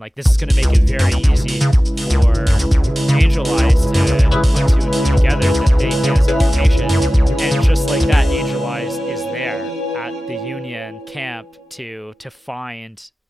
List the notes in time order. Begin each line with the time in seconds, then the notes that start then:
0.25 C#2 C#3 G#3 E4 B4, kick, shaker
0.38 shaker
0.50 kick, open hi-hat
0.62 C#2, shaker
0.71 B4, kick, shaker
0.87 E3, shaker
0.99 F#2, open hi-hat
1.12 C#2, shaker
1.23 C#2 C#5, kick, shaker
1.36 E3, shaker
1.48 open hi-hat
1.61 C#3, shaker
1.73 C#2 G#5, kick, shaker
1.85 shaker
1.98 open hi-hat
2.10 C#2, shaker
2.22 kick, shaker
2.35 E3, shaker
2.47 F#2, kick, open hi-hat
2.59 C#2, shaker
2.71 C#2, kick, shaker
2.84 E3, shaker
2.96 open hi-hat
3.08 C#3, shaker
3.21 C#2, kick, shaker
3.33 shaker
3.45 open hi-hat
3.58 C#2, shaker
3.70 kick, shaker
3.82 E3, shaker
3.94 F#2, open hi-hat
4.07 C#2, shaker
4.19 C#2, kick, shaker
4.31 E3 C#4 E4 G#4 B4, shaker
4.44 kick, open hi-hat
4.56 C#3, shaker
4.68 C#2, kick, shaker
4.81 shaker
4.93 open hi-hat
5.05 C#2, shaker
5.17 kick, shaker
5.30 E3, shaker
5.42 F#2, open hi-hat
5.54 C#2, shaker
5.67 C#2, kick, shaker
5.79 E3, shaker
5.91 open hi-hat
6.03 C#3, shaker
6.16 C#2, kick, shaker
6.28 C#4 E4 G#4 B4, shaker
6.40 C#4 E4 G#4 B4, kick, open hi-hat
6.53 C#2, shaker
6.65 kick, shaker
6.77 E3, shaker
6.89 F#2, open hi-hat
7.02 C#2, shaker
7.14 C#2, kick, shaker
7.26 E3, shaker
7.39 open hi-hat
7.51 C#3, shaker
7.63 C#2, kick, shaker
7.76 shaker
7.88 open hi-hat
8.00 C#2, shaker
8.12 C#2 C#3 G#3 C#4 E4 G#4 B4, kick, crash
8.20 B4
8.27 C#5
8.35 G#5